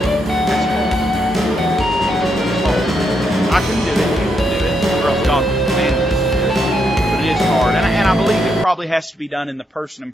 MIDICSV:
0, 0, Header, 1, 6, 480
1, 0, Start_track
1, 0, Tempo, 432277
1, 60, Time_signature, 4, 2, 24, 8
1, 9593, End_track
2, 0, Start_track
2, 0, Title_t, "Lead electric guitar"
2, 0, Program_c, 0, 29
2, 77, Note_on_c, 0, 74, 81
2, 139, Note_off_c, 0, 74, 0
2, 329, Note_on_c, 0, 78, 89
2, 1475, Note_off_c, 0, 78, 0
2, 1762, Note_on_c, 0, 78, 102
2, 1978, Note_off_c, 0, 78, 0
2, 2005, Note_on_c, 0, 82, 109
2, 2318, Note_on_c, 0, 78, 92
2, 2326, Note_off_c, 0, 82, 0
2, 2458, Note_on_c, 0, 73, 81
2, 2478, Note_off_c, 0, 78, 0
2, 2645, Note_off_c, 0, 73, 0
2, 2645, Note_on_c, 0, 70, 85
2, 2789, Note_off_c, 0, 70, 0
2, 2793, Note_on_c, 0, 73, 79
2, 2967, Note_off_c, 0, 73, 0
2, 2967, Note_on_c, 0, 71, 92
2, 3118, Note_off_c, 0, 71, 0
2, 3134, Note_on_c, 0, 75, 90
2, 3569, Note_off_c, 0, 75, 0
2, 4879, Note_on_c, 0, 73, 95
2, 5789, Note_off_c, 0, 73, 0
2, 5815, Note_on_c, 0, 72, 94
2, 6276, Note_off_c, 0, 72, 0
2, 6289, Note_on_c, 0, 72, 97
2, 6753, Note_off_c, 0, 72, 0
2, 6767, Note_on_c, 0, 72, 105
2, 7219, Note_on_c, 0, 81, 116
2, 7271, Note_off_c, 0, 72, 0
2, 7467, Note_off_c, 0, 81, 0
2, 7471, Note_on_c, 0, 80, 120
2, 8170, Note_off_c, 0, 80, 0
2, 8175, Note_on_c, 0, 78, 101
2, 8644, Note_off_c, 0, 78, 0
2, 8665, Note_on_c, 0, 76, 111
2, 8882, Note_off_c, 0, 76, 0
2, 8895, Note_on_c, 0, 76, 99
2, 9139, Note_off_c, 0, 76, 0
2, 9152, Note_on_c, 0, 76, 112
2, 9593, Note_off_c, 0, 76, 0
2, 9593, End_track
3, 0, Start_track
3, 0, Title_t, "String machine"
3, 0, Program_c, 1, 50
3, 3874, Note_on_c, 1, 76, 69
3, 3884, Note_on_c, 1, 83, 84
3, 3895, Note_on_c, 1, 68, 81
3, 5796, Note_off_c, 1, 83, 0
3, 5802, Note_off_c, 1, 68, 0
3, 5849, Note_on_c, 1, 84, 86
3, 5851, Note_on_c, 1, 67, 81
3, 7714, Note_on_c, 1, 69, 76
3, 7738, Note_off_c, 1, 67, 0
3, 9593, Note_off_c, 1, 69, 0
3, 9593, Note_off_c, 1, 76, 0
3, 9593, Note_off_c, 1, 84, 0
3, 9593, End_track
4, 0, Start_track
4, 0, Title_t, "Overdriven electric guitar"
4, 0, Program_c, 2, 29
4, 45, Note_on_c, 2, 50, 100
4, 56, Note_on_c, 2, 57, 108
4, 57, Note_on_c, 2, 54, 113
4, 64, Note_on_c, 2, 62, 106
4, 274, Note_off_c, 2, 50, 0
4, 277, Note_off_c, 2, 57, 0
4, 284, Note_off_c, 2, 62, 0
4, 288, Note_on_c, 2, 50, 89
4, 289, Note_off_c, 2, 54, 0
4, 290, Note_on_c, 2, 57, 106
4, 293, Note_on_c, 2, 54, 98
4, 297, Note_on_c, 2, 62, 97
4, 521, Note_off_c, 2, 50, 0
4, 530, Note_off_c, 2, 54, 0
4, 532, Note_off_c, 2, 57, 0
4, 533, Note_off_c, 2, 62, 0
4, 534, Note_on_c, 2, 50, 98
4, 534, Note_on_c, 2, 54, 80
4, 545, Note_on_c, 2, 57, 79
4, 547, Note_on_c, 2, 62, 104
4, 767, Note_off_c, 2, 50, 0
4, 772, Note_off_c, 2, 62, 0
4, 775, Note_off_c, 2, 57, 0
4, 777, Note_off_c, 2, 54, 0
4, 780, Note_on_c, 2, 50, 85
4, 781, Note_on_c, 2, 54, 94
4, 785, Note_on_c, 2, 62, 97
4, 788, Note_on_c, 2, 57, 87
4, 999, Note_off_c, 2, 50, 0
4, 1004, Note_off_c, 2, 54, 0
4, 1004, Note_off_c, 2, 57, 0
4, 1009, Note_off_c, 2, 62, 0
4, 1012, Note_on_c, 2, 50, 112
4, 1017, Note_on_c, 2, 54, 113
4, 1017, Note_on_c, 2, 57, 127
4, 1023, Note_on_c, 2, 62, 127
4, 1242, Note_off_c, 2, 50, 0
4, 1246, Note_off_c, 2, 54, 0
4, 1254, Note_off_c, 2, 57, 0
4, 1255, Note_on_c, 2, 50, 71
4, 1259, Note_off_c, 2, 62, 0
4, 1260, Note_on_c, 2, 54, 75
4, 1267, Note_on_c, 2, 57, 82
4, 1272, Note_on_c, 2, 62, 88
4, 1490, Note_off_c, 2, 50, 0
4, 1498, Note_off_c, 2, 57, 0
4, 1500, Note_off_c, 2, 54, 0
4, 1504, Note_on_c, 2, 50, 83
4, 1505, Note_off_c, 2, 62, 0
4, 1511, Note_on_c, 2, 57, 95
4, 1513, Note_on_c, 2, 54, 94
4, 1518, Note_on_c, 2, 62, 97
4, 1733, Note_off_c, 2, 50, 0
4, 1742, Note_off_c, 2, 54, 0
4, 1746, Note_on_c, 2, 50, 89
4, 1748, Note_off_c, 2, 57, 0
4, 1750, Note_off_c, 2, 62, 0
4, 1755, Note_on_c, 2, 54, 95
4, 1761, Note_on_c, 2, 57, 90
4, 1763, Note_on_c, 2, 62, 99
4, 1969, Note_on_c, 2, 42, 101
4, 1970, Note_off_c, 2, 54, 0
4, 1972, Note_off_c, 2, 50, 0
4, 1978, Note_on_c, 2, 49, 116
4, 1980, Note_off_c, 2, 57, 0
4, 1981, Note_off_c, 2, 62, 0
4, 1983, Note_on_c, 2, 54, 108
4, 1987, Note_on_c, 2, 58, 117
4, 1993, Note_on_c, 2, 61, 112
4, 2207, Note_off_c, 2, 42, 0
4, 2213, Note_off_c, 2, 49, 0
4, 2218, Note_off_c, 2, 58, 0
4, 2220, Note_on_c, 2, 42, 84
4, 2222, Note_off_c, 2, 54, 0
4, 2226, Note_on_c, 2, 49, 96
4, 2231, Note_off_c, 2, 61, 0
4, 2232, Note_on_c, 2, 58, 95
4, 2235, Note_on_c, 2, 54, 89
4, 2244, Note_on_c, 2, 61, 105
4, 2453, Note_off_c, 2, 42, 0
4, 2456, Note_off_c, 2, 49, 0
4, 2465, Note_off_c, 2, 58, 0
4, 2466, Note_off_c, 2, 54, 0
4, 2467, Note_on_c, 2, 42, 90
4, 2470, Note_on_c, 2, 49, 89
4, 2476, Note_off_c, 2, 61, 0
4, 2478, Note_on_c, 2, 58, 99
4, 2480, Note_on_c, 2, 54, 87
4, 2489, Note_on_c, 2, 61, 104
4, 2680, Note_off_c, 2, 42, 0
4, 2693, Note_on_c, 2, 42, 82
4, 2695, Note_off_c, 2, 49, 0
4, 2695, Note_off_c, 2, 54, 0
4, 2698, Note_off_c, 2, 58, 0
4, 2704, Note_off_c, 2, 61, 0
4, 2708, Note_on_c, 2, 49, 96
4, 2708, Note_on_c, 2, 54, 94
4, 2711, Note_on_c, 2, 58, 87
4, 2717, Note_on_c, 2, 61, 93
4, 2927, Note_off_c, 2, 42, 0
4, 2934, Note_off_c, 2, 49, 0
4, 2934, Note_off_c, 2, 54, 0
4, 2935, Note_off_c, 2, 58, 0
4, 2938, Note_off_c, 2, 61, 0
4, 2943, Note_on_c, 2, 47, 98
4, 2947, Note_on_c, 2, 54, 111
4, 2954, Note_on_c, 2, 57, 103
4, 2956, Note_on_c, 2, 63, 117
4, 3174, Note_off_c, 2, 47, 0
4, 3178, Note_off_c, 2, 54, 0
4, 3180, Note_off_c, 2, 57, 0
4, 3188, Note_on_c, 2, 47, 78
4, 3189, Note_off_c, 2, 63, 0
4, 3191, Note_on_c, 2, 54, 85
4, 3194, Note_on_c, 2, 57, 79
4, 3202, Note_on_c, 2, 63, 96
4, 3413, Note_off_c, 2, 47, 0
4, 3418, Note_off_c, 2, 57, 0
4, 3421, Note_off_c, 2, 54, 0
4, 3422, Note_off_c, 2, 63, 0
4, 3427, Note_on_c, 2, 47, 88
4, 3432, Note_on_c, 2, 57, 98
4, 3434, Note_on_c, 2, 54, 94
4, 3435, Note_on_c, 2, 63, 98
4, 3651, Note_off_c, 2, 47, 0
4, 3659, Note_off_c, 2, 57, 0
4, 3662, Note_off_c, 2, 54, 0
4, 3665, Note_on_c, 2, 47, 80
4, 3668, Note_off_c, 2, 63, 0
4, 3672, Note_on_c, 2, 57, 95
4, 3675, Note_on_c, 2, 54, 95
4, 3681, Note_on_c, 2, 63, 91
4, 3891, Note_off_c, 2, 47, 0
4, 3895, Note_on_c, 2, 52, 117
4, 3896, Note_off_c, 2, 57, 0
4, 3898, Note_off_c, 2, 54, 0
4, 3901, Note_off_c, 2, 63, 0
4, 3911, Note_on_c, 2, 56, 94
4, 3920, Note_on_c, 2, 59, 107
4, 3931, Note_on_c, 2, 64, 122
4, 4146, Note_off_c, 2, 64, 0
4, 4150, Note_on_c, 2, 64, 74
4, 4151, Note_off_c, 2, 59, 0
4, 4165, Note_off_c, 2, 56, 0
4, 4165, Note_on_c, 2, 59, 74
4, 4178, Note_on_c, 2, 56, 68
4, 4368, Note_off_c, 2, 56, 0
4, 4370, Note_off_c, 2, 52, 0
4, 4374, Note_on_c, 2, 52, 114
4, 4375, Note_off_c, 2, 59, 0
4, 4382, Note_on_c, 2, 56, 94
4, 4389, Note_on_c, 2, 59, 116
4, 4396, Note_off_c, 2, 64, 0
4, 4400, Note_on_c, 2, 64, 114
4, 4619, Note_off_c, 2, 64, 0
4, 4623, Note_on_c, 2, 64, 88
4, 4626, Note_off_c, 2, 59, 0
4, 4635, Note_off_c, 2, 56, 0
4, 4639, Note_on_c, 2, 59, 82
4, 4649, Note_on_c, 2, 56, 67
4, 5090, Note_off_c, 2, 64, 0
4, 5094, Note_on_c, 2, 64, 65
4, 5096, Note_off_c, 2, 59, 0
4, 5108, Note_off_c, 2, 56, 0
4, 5109, Note_on_c, 2, 59, 55
4, 5121, Note_on_c, 2, 56, 62
4, 5330, Note_off_c, 2, 56, 0
4, 5333, Note_off_c, 2, 52, 0
4, 5338, Note_on_c, 2, 52, 90
4, 5342, Note_off_c, 2, 59, 0
4, 5343, Note_on_c, 2, 56, 91
4, 5355, Note_off_c, 2, 64, 0
4, 5355, Note_on_c, 2, 59, 83
4, 5360, Note_on_c, 2, 64, 92
4, 5811, Note_off_c, 2, 56, 0
4, 5816, Note_on_c, 2, 48, 105
4, 5817, Note_off_c, 2, 59, 0
4, 5826, Note_off_c, 2, 52, 0
4, 5830, Note_on_c, 2, 52, 109
4, 5835, Note_on_c, 2, 55, 103
4, 5840, Note_off_c, 2, 64, 0
4, 5841, Note_on_c, 2, 60, 117
4, 5845, Note_on_c, 2, 64, 122
4, 6062, Note_off_c, 2, 64, 0
4, 6066, Note_on_c, 2, 64, 73
4, 6070, Note_off_c, 2, 60, 0
4, 6075, Note_on_c, 2, 60, 70
4, 6078, Note_off_c, 2, 55, 0
4, 6092, Note_on_c, 2, 55, 62
4, 6287, Note_off_c, 2, 48, 0
4, 6298, Note_off_c, 2, 55, 0
4, 6300, Note_on_c, 2, 48, 105
4, 6305, Note_off_c, 2, 52, 0
4, 6309, Note_on_c, 2, 52, 107
4, 6311, Note_on_c, 2, 55, 114
4, 6314, Note_off_c, 2, 60, 0
4, 6315, Note_off_c, 2, 64, 0
4, 6318, Note_on_c, 2, 60, 108
4, 6320, Note_on_c, 2, 64, 109
4, 6552, Note_off_c, 2, 64, 0
4, 6557, Note_on_c, 2, 64, 86
4, 6569, Note_off_c, 2, 55, 0
4, 6569, Note_off_c, 2, 60, 0
4, 6574, Note_on_c, 2, 60, 76
4, 6582, Note_on_c, 2, 55, 62
4, 6783, Note_off_c, 2, 48, 0
4, 7013, Note_off_c, 2, 64, 0
4, 7026, Note_on_c, 2, 64, 65
4, 7029, Note_off_c, 2, 60, 0
4, 7036, Note_off_c, 2, 55, 0
4, 7042, Note_on_c, 2, 60, 63
4, 7049, Note_on_c, 2, 55, 63
4, 7258, Note_off_c, 2, 52, 0
4, 7259, Note_off_c, 2, 55, 0
4, 7261, Note_off_c, 2, 60, 0
4, 7262, Note_on_c, 2, 52, 74
4, 7269, Note_off_c, 2, 64, 0
4, 7272, Note_on_c, 2, 55, 84
4, 7274, Note_on_c, 2, 60, 78
4, 7282, Note_on_c, 2, 64, 89
4, 7729, Note_off_c, 2, 52, 0
4, 7734, Note_off_c, 2, 55, 0
4, 7735, Note_off_c, 2, 60, 0
4, 7736, Note_on_c, 2, 45, 105
4, 7739, Note_off_c, 2, 64, 0
4, 7741, Note_on_c, 2, 52, 99
4, 7743, Note_on_c, 2, 57, 98
4, 7751, Note_on_c, 2, 60, 117
4, 7757, Note_on_c, 2, 64, 102
4, 7970, Note_off_c, 2, 64, 0
4, 7978, Note_off_c, 2, 60, 0
4, 7983, Note_on_c, 2, 64, 81
4, 7991, Note_on_c, 2, 60, 75
4, 8002, Note_off_c, 2, 57, 0
4, 8006, Note_on_c, 2, 57, 61
4, 8202, Note_off_c, 2, 45, 0
4, 8209, Note_off_c, 2, 52, 0
4, 8215, Note_on_c, 2, 45, 103
4, 8218, Note_off_c, 2, 60, 0
4, 8222, Note_on_c, 2, 52, 115
4, 8225, Note_off_c, 2, 57, 0
4, 8230, Note_off_c, 2, 64, 0
4, 8230, Note_on_c, 2, 57, 95
4, 8232, Note_on_c, 2, 60, 107
4, 8244, Note_on_c, 2, 64, 109
4, 8454, Note_off_c, 2, 64, 0
4, 8461, Note_off_c, 2, 60, 0
4, 8468, Note_on_c, 2, 64, 72
4, 8474, Note_on_c, 2, 60, 72
4, 8485, Note_off_c, 2, 57, 0
4, 8489, Note_on_c, 2, 57, 69
4, 8699, Note_off_c, 2, 45, 0
4, 8703, Note_off_c, 2, 52, 0
4, 8935, Note_off_c, 2, 64, 0
4, 8942, Note_off_c, 2, 60, 0
4, 8949, Note_on_c, 2, 64, 75
4, 8954, Note_off_c, 2, 57, 0
4, 8955, Note_on_c, 2, 60, 71
4, 8967, Note_on_c, 2, 57, 63
4, 9175, Note_on_c, 2, 52, 80
4, 9182, Note_off_c, 2, 57, 0
4, 9184, Note_off_c, 2, 60, 0
4, 9193, Note_off_c, 2, 64, 0
4, 9195, Note_on_c, 2, 57, 80
4, 9198, Note_on_c, 2, 60, 85
4, 9207, Note_on_c, 2, 64, 89
4, 9593, Note_off_c, 2, 52, 0
4, 9593, Note_off_c, 2, 57, 0
4, 9593, Note_off_c, 2, 60, 0
4, 9593, Note_off_c, 2, 64, 0
4, 9593, End_track
5, 0, Start_track
5, 0, Title_t, "Fingered electric bass"
5, 0, Program_c, 3, 33
5, 41, Note_on_c, 3, 38, 87
5, 203, Note_off_c, 3, 38, 0
5, 285, Note_on_c, 3, 38, 91
5, 445, Note_off_c, 3, 38, 0
5, 526, Note_on_c, 3, 38, 97
5, 686, Note_off_c, 3, 38, 0
5, 774, Note_on_c, 3, 38, 87
5, 932, Note_off_c, 3, 38, 0
5, 1010, Note_on_c, 3, 38, 89
5, 1169, Note_off_c, 3, 38, 0
5, 1260, Note_on_c, 3, 42, 94
5, 1417, Note_off_c, 3, 42, 0
5, 1512, Note_on_c, 3, 38, 89
5, 1665, Note_off_c, 3, 38, 0
5, 1746, Note_on_c, 3, 40, 78
5, 1901, Note_off_c, 3, 40, 0
5, 1983, Note_on_c, 3, 30, 99
5, 2139, Note_off_c, 3, 30, 0
5, 2236, Note_on_c, 3, 30, 98
5, 2388, Note_off_c, 3, 30, 0
5, 2463, Note_on_c, 3, 30, 95
5, 2620, Note_off_c, 3, 30, 0
5, 2705, Note_on_c, 3, 34, 85
5, 2861, Note_off_c, 3, 34, 0
5, 2946, Note_on_c, 3, 35, 95
5, 3102, Note_off_c, 3, 35, 0
5, 3185, Note_on_c, 3, 39, 88
5, 3341, Note_off_c, 3, 39, 0
5, 3426, Note_on_c, 3, 35, 83
5, 3582, Note_off_c, 3, 35, 0
5, 3669, Note_on_c, 3, 42, 76
5, 3824, Note_off_c, 3, 42, 0
5, 3906, Note_on_c, 3, 28, 87
5, 4083, Note_off_c, 3, 28, 0
5, 4150, Note_on_c, 3, 28, 98
5, 4326, Note_off_c, 3, 28, 0
5, 4398, Note_on_c, 3, 28, 99
5, 4570, Note_off_c, 3, 28, 0
5, 4624, Note_on_c, 3, 28, 90
5, 4801, Note_off_c, 3, 28, 0
5, 4862, Note_on_c, 3, 28, 103
5, 5040, Note_off_c, 3, 28, 0
5, 5105, Note_on_c, 3, 28, 90
5, 5282, Note_off_c, 3, 28, 0
5, 5339, Note_on_c, 3, 28, 91
5, 5518, Note_off_c, 3, 28, 0
5, 5590, Note_on_c, 3, 28, 81
5, 5765, Note_off_c, 3, 28, 0
5, 5824, Note_on_c, 3, 36, 90
5, 6001, Note_off_c, 3, 36, 0
5, 6069, Note_on_c, 3, 36, 104
5, 6244, Note_off_c, 3, 36, 0
5, 6314, Note_on_c, 3, 36, 92
5, 6487, Note_off_c, 3, 36, 0
5, 6543, Note_on_c, 3, 36, 92
5, 6720, Note_off_c, 3, 36, 0
5, 6785, Note_on_c, 3, 36, 92
5, 6961, Note_off_c, 3, 36, 0
5, 7025, Note_on_c, 3, 36, 105
5, 7201, Note_off_c, 3, 36, 0
5, 7259, Note_on_c, 3, 36, 90
5, 7437, Note_off_c, 3, 36, 0
5, 7493, Note_on_c, 3, 36, 87
5, 7673, Note_off_c, 3, 36, 0
5, 7740, Note_on_c, 3, 33, 88
5, 7918, Note_off_c, 3, 33, 0
5, 7988, Note_on_c, 3, 33, 92
5, 8162, Note_off_c, 3, 33, 0
5, 8224, Note_on_c, 3, 33, 96
5, 8400, Note_off_c, 3, 33, 0
5, 8459, Note_on_c, 3, 33, 97
5, 8636, Note_off_c, 3, 33, 0
5, 8698, Note_on_c, 3, 33, 98
5, 8876, Note_off_c, 3, 33, 0
5, 8938, Note_on_c, 3, 33, 103
5, 9115, Note_off_c, 3, 33, 0
5, 9176, Note_on_c, 3, 33, 90
5, 9354, Note_off_c, 3, 33, 0
5, 9420, Note_on_c, 3, 33, 75
5, 9593, Note_off_c, 3, 33, 0
5, 9593, End_track
6, 0, Start_track
6, 0, Title_t, "Drums"
6, 37, Note_on_c, 9, 46, 72
6, 42, Note_on_c, 9, 36, 98
6, 148, Note_off_c, 9, 46, 0
6, 153, Note_off_c, 9, 36, 0
6, 288, Note_on_c, 9, 46, 59
6, 399, Note_off_c, 9, 46, 0
6, 523, Note_on_c, 9, 46, 69
6, 527, Note_on_c, 9, 38, 100
6, 634, Note_off_c, 9, 46, 0
6, 638, Note_off_c, 9, 38, 0
6, 775, Note_on_c, 9, 46, 56
6, 886, Note_off_c, 9, 46, 0
6, 1015, Note_on_c, 9, 36, 116
6, 1016, Note_on_c, 9, 46, 93
6, 1126, Note_off_c, 9, 36, 0
6, 1127, Note_off_c, 9, 46, 0
6, 1257, Note_on_c, 9, 46, 59
6, 1368, Note_off_c, 9, 46, 0
6, 1494, Note_on_c, 9, 46, 75
6, 1499, Note_on_c, 9, 38, 107
6, 1605, Note_off_c, 9, 46, 0
6, 1610, Note_off_c, 9, 38, 0
6, 1751, Note_on_c, 9, 46, 55
6, 1862, Note_off_c, 9, 46, 0
6, 1867, Note_on_c, 9, 38, 36
6, 1978, Note_off_c, 9, 38, 0
6, 1982, Note_on_c, 9, 36, 103
6, 1985, Note_on_c, 9, 38, 57
6, 2093, Note_off_c, 9, 36, 0
6, 2096, Note_off_c, 9, 38, 0
6, 2115, Note_on_c, 9, 38, 51
6, 2226, Note_off_c, 9, 38, 0
6, 2230, Note_on_c, 9, 38, 69
6, 2341, Note_off_c, 9, 38, 0
6, 2366, Note_on_c, 9, 38, 59
6, 2477, Note_off_c, 9, 38, 0
6, 2486, Note_on_c, 9, 38, 68
6, 2597, Note_off_c, 9, 38, 0
6, 2611, Note_on_c, 9, 38, 72
6, 2722, Note_off_c, 9, 38, 0
6, 2723, Note_on_c, 9, 38, 70
6, 2834, Note_off_c, 9, 38, 0
6, 2841, Note_on_c, 9, 38, 66
6, 2948, Note_on_c, 9, 36, 111
6, 2952, Note_off_c, 9, 38, 0
6, 2964, Note_on_c, 9, 38, 93
6, 3059, Note_off_c, 9, 36, 0
6, 3073, Note_off_c, 9, 38, 0
6, 3073, Note_on_c, 9, 38, 75
6, 3184, Note_off_c, 9, 38, 0
6, 3191, Note_on_c, 9, 38, 98
6, 3302, Note_off_c, 9, 38, 0
6, 3319, Note_on_c, 9, 38, 87
6, 3430, Note_off_c, 9, 38, 0
6, 3431, Note_on_c, 9, 38, 81
6, 3542, Note_off_c, 9, 38, 0
6, 3556, Note_on_c, 9, 38, 83
6, 3667, Note_off_c, 9, 38, 0
6, 3669, Note_on_c, 9, 38, 99
6, 3780, Note_off_c, 9, 38, 0
6, 3796, Note_on_c, 9, 38, 88
6, 3906, Note_on_c, 9, 36, 113
6, 3907, Note_off_c, 9, 38, 0
6, 3907, Note_on_c, 9, 49, 127
6, 4017, Note_off_c, 9, 36, 0
6, 4018, Note_off_c, 9, 49, 0
6, 4393, Note_on_c, 9, 46, 65
6, 4397, Note_on_c, 9, 38, 113
6, 4504, Note_off_c, 9, 46, 0
6, 4508, Note_off_c, 9, 38, 0
6, 4625, Note_on_c, 9, 36, 86
6, 4736, Note_off_c, 9, 36, 0
6, 4867, Note_on_c, 9, 36, 102
6, 4870, Note_on_c, 9, 46, 74
6, 4978, Note_off_c, 9, 36, 0
6, 4981, Note_off_c, 9, 46, 0
6, 5106, Note_on_c, 9, 36, 86
6, 5217, Note_off_c, 9, 36, 0
6, 5354, Note_on_c, 9, 46, 66
6, 5359, Note_on_c, 9, 38, 104
6, 5465, Note_off_c, 9, 46, 0
6, 5470, Note_off_c, 9, 38, 0
6, 5822, Note_on_c, 9, 46, 67
6, 5827, Note_on_c, 9, 36, 125
6, 5933, Note_off_c, 9, 46, 0
6, 5938, Note_off_c, 9, 36, 0
6, 6303, Note_on_c, 9, 46, 60
6, 6307, Note_on_c, 9, 38, 104
6, 6414, Note_off_c, 9, 46, 0
6, 6418, Note_off_c, 9, 38, 0
6, 6544, Note_on_c, 9, 36, 101
6, 6655, Note_off_c, 9, 36, 0
6, 6783, Note_on_c, 9, 36, 98
6, 6788, Note_on_c, 9, 46, 72
6, 6894, Note_off_c, 9, 36, 0
6, 6899, Note_off_c, 9, 46, 0
6, 7024, Note_on_c, 9, 36, 94
6, 7135, Note_off_c, 9, 36, 0
6, 7277, Note_on_c, 9, 46, 57
6, 7281, Note_on_c, 9, 38, 109
6, 7388, Note_off_c, 9, 46, 0
6, 7392, Note_off_c, 9, 38, 0
6, 7741, Note_on_c, 9, 36, 120
6, 7742, Note_on_c, 9, 46, 59
6, 7852, Note_off_c, 9, 36, 0
6, 7853, Note_off_c, 9, 46, 0
6, 8213, Note_on_c, 9, 46, 66
6, 8217, Note_on_c, 9, 38, 112
6, 8324, Note_off_c, 9, 46, 0
6, 8328, Note_off_c, 9, 38, 0
6, 8455, Note_on_c, 9, 36, 92
6, 8566, Note_off_c, 9, 36, 0
6, 8685, Note_on_c, 9, 46, 71
6, 8694, Note_on_c, 9, 36, 92
6, 8796, Note_off_c, 9, 46, 0
6, 8805, Note_off_c, 9, 36, 0
6, 8936, Note_on_c, 9, 36, 91
6, 9047, Note_off_c, 9, 36, 0
6, 9174, Note_on_c, 9, 46, 68
6, 9178, Note_on_c, 9, 38, 105
6, 9285, Note_off_c, 9, 46, 0
6, 9289, Note_off_c, 9, 38, 0
6, 9593, End_track
0, 0, End_of_file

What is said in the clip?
That's hard. That's hard. I can do it and you can do it, or else God wouldn't have commanded us to do it. But it is hard. And, I, and I believe it probably has to be done in the person and